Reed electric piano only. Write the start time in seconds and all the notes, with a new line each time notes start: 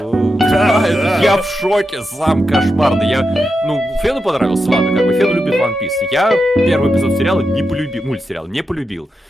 0.13 G2 A3 B3 D4 F#4
0.40 G2 A3 B3 D4 F#4
2.26 F#2 G3 A#3 C#4 E4
2.53 F#2 G3 A#3 C#4 E4
4.41 F#3 B3 D4 F#4
4.68 F#3 B3 D4 F#4
6.56 F#2 G3 A#3 C#4 E4
6.83 F#2 G3 A#3 C#4 E4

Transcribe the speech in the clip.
то... Да, А, это да. Я в шоке, сам кошмарный. Я, ну, Фену понравился, ладно, как бы Фен любит One Piece. Я первый эпизод сериала не полюбил, мультсериал не полюбил.